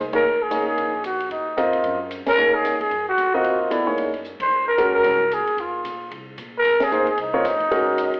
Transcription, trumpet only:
0.15 A#4
0.42 G#4
0.68 G#4
1.06 F#4
1.32 D#4
2.28 A#4
2.55 G#4
2.81 G#4
3.09 F#4
3.35 F#4
4.41 C5
4.68 A#4
4.94 A#4
5.33 G#4
5.60 F4
6.58 A#4
6.84 G#4
7.10 G#4
7.22 D#4

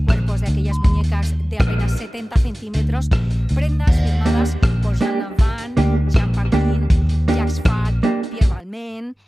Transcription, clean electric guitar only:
4.25 A#3 D4 G4
5.01 A#3 D4 G4
5.21 muted clean electric guitar stroke
5.77 A#3 D4 G4
5.96 muted clean electric guitar stroke
6.52 A#3 D4 G4
7.28 A#3 D4 G4
8.03 A#3 D4 G4
8.23 muted clean electric guitar stroke

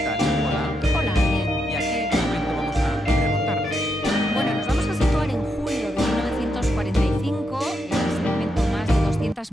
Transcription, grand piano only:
Already playing: C2
0.21 D2
1.16 C2
2.12 A#1
3.09 G1
4.05 G#1
5.02 A#1
5.98 C2
6.96 G2
7.92 F2
8.89 D#2

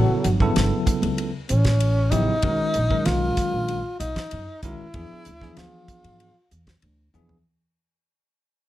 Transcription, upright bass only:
0.09 muted upright bass stroke
0.25 G1
0.56 G1
0.87 muted upright bass stroke
1.03 C#2
1.50 A1
2.43 B1
2.76 A#1
3.06 B1
3.38 muted upright bass stroke
3.53 A#1
4.00 B1
4.32 F#2
4.63 B1
4.80 muted upright bass stroke
4.94 E2
5.11 muted upright bass stroke
5.26 D2
5.57 D2
5.89 muted upright bass stroke
6.04 G#2
6.51 E2
6.83 D2
7.14 E2

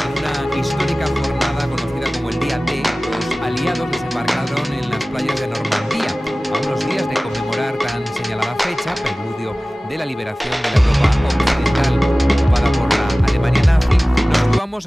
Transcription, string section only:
Already playing: E3 C#4 G#4
2.14 B3 F#4
5.01 D#3 C4 G#4
7.88 F#3 A3
10.76 E3 C#4 G#4
13.63 E3 B3 F#4

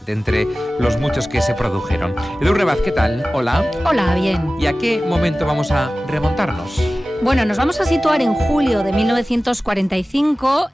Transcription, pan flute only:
0.27 F#4
0.55 A4
0.82 D5
1.00 D5
1.18 E5
1.36 D5
1.55 B4
1.79 B4
2.44 F#4
2.71 A4
2.99 D5
3.17 D5
3.35 D#5
3.55 D5
3.73 B4
3.96 B4
4.62 F#4
4.88 A4
5.14 D5
5.32 D5
5.50 E5
5.68 D5
5.86 B4
6.08 B4
6.77 F#4
7.04 A4
7.32 B4
7.49 B4
7.73 D5
7.85 E5
8.93 B4

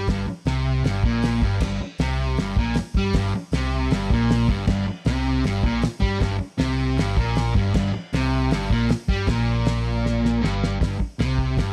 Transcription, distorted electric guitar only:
0.08 G2
0.28 muted distorted electric guitar stroke
0.46 C3
0.84 G2
1.03 A#2
1.43 G2
1.61 G2
1.81 muted distorted electric guitar stroke
2.00 C3
2.39 G2
2.57 A#2
2.78 muted distorted electric guitar stroke
2.97 G3
3.16 G2
3.35 muted distorted electric guitar stroke
3.54 C3
3.92 G2
4.12 A#2
4.49 G2
4.68 G2
4.88 muted distorted electric guitar stroke
5.06 C3
5.45 G2
5.63 A#2
5.82 muted distorted electric guitar stroke
6.00 G3
6.19 G2
6.38 muted distorted electric guitar stroke
6.58 C3
6.98 G2
7.16 A#2
7.55 G2
7.75 G2
7.94 muted distorted electric guitar stroke
8.13 C3
8.52 G2
8.71 A#2
8.90 muted distorted electric guitar stroke
9.09 G3
9.27 A#2
10.41 G2
10.80 G2
10.99 muted distorted electric guitar stroke
11.19 C3
11.57 G2

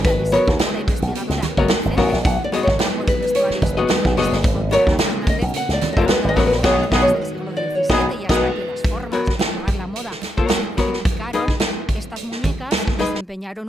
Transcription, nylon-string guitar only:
0.05 B4
0.32 C#5
2.26 F#5
2.44 D5
2.63 C#5
2.80 B4
3.08 B4
3.35 C#5
3.63 B4
4.73 C#5
5.29 D#5
5.56 F#5
5.73 D5
5.93 D#5
6.10 B4
6.29 D#5
6.47 B4
6.65 C#5
6.83 D#5
7.02 C#5
7.14 A#4
7.21 B4
7.57 D5
7.75 C#5
7.93 D5
8.11 C#5
8.31 B4

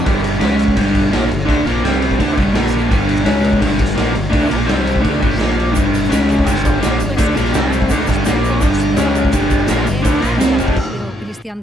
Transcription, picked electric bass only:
0.06 G1
0.41 C#2
0.78 G1
1.13 A#1
1.31 G1
1.49 D2
1.67 A#1
1.83 C2
2.20 D2
2.38 G1
2.54 A#1
2.91 G1
3.26 C#2
3.62 G1
3.97 A#1
4.16 G1
4.33 D2
4.53 A#1
4.69 C2
5.05 D2
5.23 G1
5.41 A#1
5.77 G1
6.12 C#2
6.47 G1
6.85 A#1
7.02 G1
7.19 D2
7.36 A#1
7.55 C2
7.91 D2
8.10 G1
8.27 A#1
8.63 G1
8.97 C#2
9.34 G1
9.69 A#1
9.89 G1
10.05 D2
10.23 A#1
10.41 C2
10.59 F1

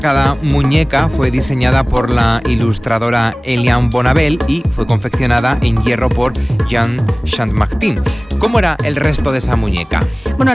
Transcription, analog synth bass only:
0.16 C#2
0.50 C#2
0.99 G#1
1.13 C#2
1.38 C#2
1.62 C#2
1.86 C#2
2.11 C#2
2.45 C#2
3.82 C#2
4.06 C#2
4.40 C#2
5.28 D#2
5.52 B1
5.77 C#2
6.01 C#2
6.35 C#2
7.23 D#2
7.48 B1
7.72 C#2
7.96 C#2
8.31 C#2
9.18 D#2
9.43 B1
9.67 C#2
9.92 C#2
10.26 C#2

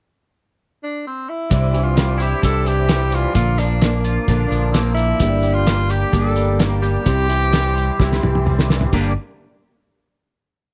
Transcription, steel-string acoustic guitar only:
1.50 C3 G3 D4 E4 G4
1.73 D4 E4 G4
1.97 G3 D4 E4 G4
2.43 C3 G3 D4 E4 G4
2.88 G3 D4 E4 G4
3.33 A#2 D3 F3 A#3 D4 A#4
3.58 F3 A#3 D4 A#4
3.82 F3 A#3 D4 A#4
4.28 A#2 D3 F3 A#3 D4 A#4
4.74 F3 A#3 D4 A#4
5.21 G2 D3 G3 A#3 D4 G4
5.66 G3 A#3 D4 G4
6.13 G2 D3 G3 A#3 D4 G4
6.59 G3 A#3 D4 G4
7.05 C3 G3 C4 E4 G4
7.28 E4 G4
7.52 G3 C4 E4 G4
7.99 C3 G3 C4 E4 G4
8.45 G3 C4 E4 G4
8.92 G2 D3 G3 A#3 D4 G4

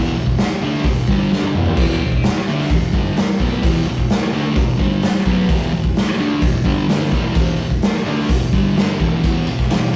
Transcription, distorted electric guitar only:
Already playing: E2 B2 E3
0.16 E2 B2
0.62 D3 A3 D4
0.86 E2 B2
1.09 G2 D3 G3
1.33 G2 D3 G3
1.56 E2 B2 E3
1.79 E2 B2 E3
2.03 E2 B2
2.47 D3 A3 D4
2.70 E2 B2
2.93 G2 D3 G3
3.18 muted distorted electric guitar stroke
3.40 B2 F#3 B3
3.62 E2 B2 E3
3.86 E2 B2
4.33 D3 A3 D4
4.56 E2 B2
4.77 G2 D3 G3
5.03 muted distorted electric guitar stroke
5.26 B2 F#3 B3
5.49 E2 B2 E3
5.73 E2 B2
6.19 D3 A3 D4
6.43 E2 B2
6.64 G2 D3 G3
6.88 G2 D3 G3
7.11 E2 B2 E3
7.35 E2 B2 E3
7.58 E2 B2
8.05 D3 A3 D4
8.31 E2 B2
8.53 G2 D3 G3
8.76 G2 D3 G3
8.99 E2 B2 E3
9.24 E2 B2 E3
9.47 E2 B2
9.71 E2 B2

